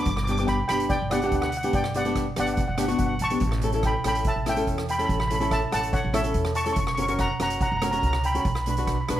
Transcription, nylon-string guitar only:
0.28 0.35 B3 medium
0.28 0.35 D4 medium
0.28 0.35 G4 medium
0.39 0.58 B3 medium
0.39 0.58 D4 medium
0.39 0.58 G4 medium
0.70 0.95 B3 medium
0.70 0.95 D4 medium
0.70 0.96 G4 medium
1.11 1.18 B3 medium
1.11 1.18 D4 medium
1.11 1.18 G4 medium
1.22 1.48 B3 medium
1.22 1.47 D4 medium
1.22 1.48 G4 medium
1.63 1.83 B3 medium
1.63 1.83 D4 medium
1.63 1.83 G4 medium
1.95 2.02 B3 medium
1.95 2.02 D4 medium
1.95 2.01 G4 medium
2.05 2.24 B3 medium
2.05 2.25 D4 medium
2.05 2.24 G4 medium
2.36 2.62 B3 medium
2.36 2.62 D4 medium
2.36 2.62 G4 medium
2.77 2.84 B3 medium
2.77 2.85 D4 medium
2.77 2.85 G4 medium
2.88 3.14 B3 medium
2.88 3.14 D4 medium
2.88 3.14 F#4 medium
3.31 3.41 B3 medium
3.31 3.41 D4 medium
3.31 3.42 G4 medium
3.63 3.69 C#4 medium
3.63 3.69 E4 medium
3.63 3.69 A4 medium
3.73 3.92 C#4 medium
3.73 3.92 E4 medium
3.73 3.92 A4 medium
4.05 4.30 C#4 medium
4.05 4.30 E4 medium
4.05 4.30 A4 medium
4.46 4.53 C#4 medium
4.46 4.53 E4 medium
4.46 4.53 A4 medium
4.56 4.82 C#4 medium
4.56 4.82 E4 medium
4.56 4.82 A4 medium
4.99 5.18 C#4 medium
4.99 5.18 E4 medium
4.99 5.18 A4 medium
5.30 5.37 C#4 medium
5.30 5.37 E4 medium
5.30 5.37 A4 medium
5.40 5.59 C#4 medium
5.40 5.60 E4 medium
5.40 5.60 A4 medium
5.71 5.97 C#4 medium
5.71 5.97 E4 medium
5.71 5.97 A4 medium
6.13 6.20 C#4 medium
6.13 6.20 E4 medium
6.13 6.21 A4 medium
6.24 6.50 C#4 medium
6.24 6.50 E4 medium
6.24 6.50 A4 medium
6.66 6.77 C#4 medium
6.66 6.77 E4 medium
6.66 6.77 A4 medium
6.98 7.05 C#4 medium
6.98 7.05 F#4 medium
6.98 7.05 A#4 medium
7.08 7.28 C#4 medium
7.08 7.28 F#4 medium
7.08 7.28 A#4 medium
7.40 7.65 C#4 medium
7.40 7.66 F#4 medium
7.40 7.66 A#4 medium
7.82 7.88 C#4 medium
7.82 7.89 F#4 medium
7.82 7.89 A#4 medium
7.92 8.18 C#4 medium
7.92 8.18 F#4 medium
7.92 8.18 A#4 medium
8.34 8.45 C#4 medium
8.34 8.45 F#4 medium
8.34 8.45 A#4 medium
8.67 8.73 D4 medium
8.67 8.73 F#4 medium
8.67 8.74 B4 medium
8.78 8.97 D4 medium
8.78 8.97 F#4 medium
8.78 8.97 B4 medium
9.09 9.20 D4 medium
9.09 9.20 F#4 medium
9.09 9.20 B4 medium

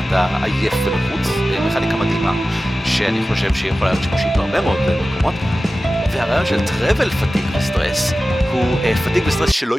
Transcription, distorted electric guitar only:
0.06 0.50 C3 medium
0.06 0.50 E3 medium
0.06 0.31 G3 medium
0.06 0.29 C4 loud
0.06 0.28 E4 loud
0.06 0.27 C5 medium
0.28 0.50 G3 medium
0.28 0.50 C4 medium
0.28 0.51 E4 medium
0.28 0.52 C5 medium
0.50 0.73 G3 medium
0.50 0.72 C4 medium
0.50 0.70 E4 medium
0.50 0.70 C5 medium
0.71 0.93 G3 soft
0.71 0.93 C4 medium
0.71 0.92 E4 medium
0.71 0.92 C5 medium
0.93 1.35 B3 medium
0.93 1.36 D4 medium
0.93 1.37 G4 medium
0.93 1.38 B4 medium
1.36 1.56 B3 medium
1.36 1.56 D4 medium
1.36 1.56 G4 medium
1.36 1.55 B4 medium
1.55 1.76 A2 medium
1.55 1.77 E3 medium
1.55 1.77 C4 medium
1.55 1.78 E4 medium
1.55 1.79 A4 medium
1.77 2.21 A2 medium
1.77 2.19 E3 medium
1.77 2.01 C4 medium
1.77 2.01 E4 medium
1.77 1.99 A4 medium
2.00 2.21 C4 medium
2.00 2.22 E4 medium
2.00 2.22 A4 medium
2.20 2.63 E3 medium
2.20 2.44 C4 medium
2.20 2.43 E4 medium
2.20 2.41 A4 medium
2.42 2.64 C4 medium
2.42 2.65 E4 medium
2.42 2.63 A4 medium
2.63 3.28 B2 medium
2.63 3.05 E3 medium
2.63 3.06 G3 medium
2.63 3.07 E4 medium
2.63 3.08 G4 medium
3.06 3.49 E3 medium
3.06 3.29 G3 medium
3.06 3.29 E4 medium
3.06 3.27 G4 medium
3.27 3.50 G3 medium
3.27 3.50 E4 medium
3.27 3.51 G4 medium
3.49 3.92 C3 medium
3.49 3.91 E3 medium
3.49 3.72 G3 medium
3.49 3.71 E4 medium
3.49 3.69 G4 medium
3.69 3.92 G3 medium
3.69 3.92 E4 medium
3.69 3.93 G4 medium
3.91 4.35 E3 medium
3.91 4.16 G3 medium
3.91 4.14 E4 medium
3.91 4.13 G4 medium
4.13 4.35 G3 medium
4.13 4.37 E4 medium
4.13 4.37 G4 medium
4.35 4.99 C3 medium
4.35 4.77 E3 medium
4.35 4.78 G3 medium
4.35 4.79 E4 medium
4.35 4.81 G4 loud
4.78 5.21 E3 medium
4.78 5.01 G3 medium
4.78 5.00 E4 medium
4.78 4.99 G4 medium
4.99 5.21 G3 soft
4.99 5.22 E4 medium
4.99 5.23 G4 medium
5.20 5.63 A2 medium
5.20 5.63 E3 medium
5.20 5.43 C4 medium
5.20 5.42 E4 medium
5.20 5.40 A4 medium
5.41 5.64 C4 medium
5.41 5.64 E4 medium
5.41 5.65 A4 medium
5.64 6.04 E3 medium
5.64 5.86 C4 medium
5.64 5.84 E4 medium
5.64 5.83 A4 medium
5.85 6.05 C4 medium
5.85 6.05 E4 medium
5.85 6.05 A4 medium
6.05 6.69 A2 medium
6.05 6.46 E3 medium
6.05 6.48 C4 medium
6.05 6.48 E4 medium
6.05 6.49 A4 loud
6.48 6.90 E3 medium
6.48 6.70 C4 medium
6.48 6.69 E4 medium
6.48 6.67 A4 medium
6.68 6.90 C4 medium
6.68 6.90 E4 medium
6.68 6.89 A4 medium
6.89 7.33 C3 medium
6.89 7.31 G3 medium
6.89 7.12 C4 medium
6.89 7.11 E4 medium
6.89 7.11 G4 medium
7.11 7.32 C4 soft
7.11 7.32 E4 medium
7.11 7.34 G4 medium
7.31 7.75 G3 medium
7.31 7.56 C4 medium
7.31 7.54 E4 medium
7.31 7.54 G4 medium
7.54 7.75 C4 medium
7.54 7.76 E4 medium
7.54 7.76 G4 medium
7.75 8.16 B3 medium
7.75 8.17 D4 loud
7.75 8.18 G4 medium
7.75 8.19 B4 loud
8.17 8.38 B3 medium
8.17 8.39 D4 medium
8.17 8.39 G4 medium
8.17 8.38 B4 medium
8.39 8.59 A2 medium
8.39 8.59 E3 medium
8.39 8.59 C4 medium
8.39 8.61 E4 medium
8.39 8.61 A4 medium
8.60 9.04 A2 medium
8.60 9.02 E3 medium
8.60 8.83 C4 medium
8.60 8.82 E4 medium
8.60 8.80 A4 medium
8.81 9.03 C4 medium
8.81 9.04 E4 medium
8.81 9.05 A4 medium
9.03 9.46 E3 medium
9.03 9.27 C4 medium
9.03 9.25 E4 medium
9.03 9.24 A4 medium
9.25 9.47 C4 medium
9.25 9.46 E4 medium
9.25 9.46 A4 medium
9.47 9.52 B2 medium
9.47 9.52 E3 medium
9.47 9.52 G3 medium

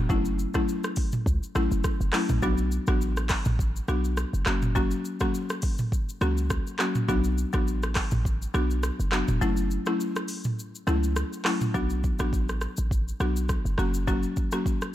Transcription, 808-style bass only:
0.10 0.46 F#1 loud
1.26 1.39 C#2 loud
1.55 1.68 A1 medium
1.72 1.82 F#1 medium
2.01 2.11 F#1 medium
2.30 2.40 A1 medium
2.42 2.79 B1 loud
2.88 3.35 A1 loud
3.46 3.80 A1 medium
3.88 4.25 B1 loud
4.33 4.44 F#1 medium
4.47 4.94 F#1 loud
6.21 6.58 C#2 medium
7.09 7.45 B1 loud
7.54 8.01 A1 medium
8.12 8.46 A1 medium
8.54 8.91 B1 loud
9.00 9.23 F#1 medium
9.29 9.39 E1 loud
9.42 9.78 F#1 loud
10.87 11.24 C#2 medium
11.75 12.11 B1 loud
12.20 12.67 A1 medium
12.78 13.12 A1 medium
13.20 13.57 B1 medium
13.65 13.76 F#1 medium
13.78 14.26 F#1 loud

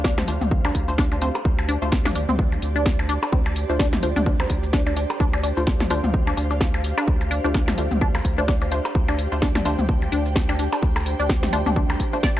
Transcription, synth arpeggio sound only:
0.05 0.10 D4 medium
0.18 0.22 C4 medium
0.65 0.71 D4 loud
0.98 1.01 D4 loud
1.12 1.16 D4 medium
1.22 1.27 C4 medium
1.69 1.76 D4 loud
2.05 2.08 D4 loud
2.15 2.21 D4 medium
2.29 2.33 C4 medium
2.76 2.81 D4 loud
3.09 3.12 D4 loud
3.23 3.26 D4 medium
3.32 3.38 C4 medium
3.79 3.87 D4 loud
4.16 4.19 D4 loud
4.26 4.31 D4 medium
4.40 4.44 C4 medium
4.73 4.78 D4 medium
4.87 4.92 D4 medium
4.97 5.04 D4 medium
5.20 5.23 D4 loud
5.34 5.37 D4 medium
5.43 5.49 D4 medium
5.90 5.98 D4 loud
6.27 6.30 D4 loud
6.37 6.42 D4 medium
6.51 6.55 D4 medium
6.98 7.03 D4 loud
7.31 7.34 D4 loud
7.44 7.48 D4 medium
7.54 7.60 D4 medium
8.01 8.09 D4 loud
8.38 8.40 D4 loud
8.48 8.53 D4 medium
8.61 8.65 D4 medium
9.09 9.14 D4 loud
9.42 9.45 D4 loud
9.55 9.59 D4 medium
9.65 9.71 D4 medium
10.12 10.20 D4 loud
10.49 10.51 D4 loud
10.59 10.64 D4 medium
10.73 10.76 D4 medium
11.20 11.25 D4 loud
11.53 11.56 D4 loud
11.66 11.70 D4 medium
11.76 11.81 D4 medium
12.13 12.19 D4 medium
12.23 12.28 D5 loud

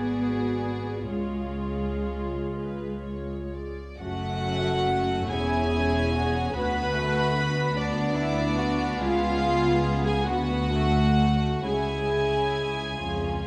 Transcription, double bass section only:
0.00 1.09 G#1 medium
1.09 3.79 C#2 medium
4.01 5.27 F#1 medium
5.30 6.56 E1 medium
6.55 8.96 D2 medium
9.00 10.25 C#2 medium
10.27 11.66 D2 medium
11.66 13.01 C#2 medium
13.03 13.46 C#2 medium

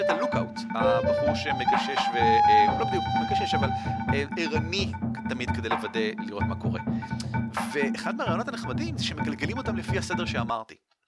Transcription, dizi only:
0.00 0.33 D5 medium
0.81 1.03 C5 medium
1.05 1.30 D5 medium
1.28 1.49 G5 medium
1.49 1.69 G5 loud
1.49 1.54 G#5 medium
1.68 1.75 G#5 medium
1.75 2.10 G5 medium
2.12 2.23 G5 medium
2.22 2.70 G#5 loud
2.68 4.08 G5 loud

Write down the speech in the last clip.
את הלוקאוט הבחור שמגשש ולא אה, בדיוק מגשש אבל אה, ערני תמיד כדי לוודא לראות מה קורה. ואחד מהרעיונות הנחמדים זה שמגלגלים אותם לפי הסדר שאמרתי.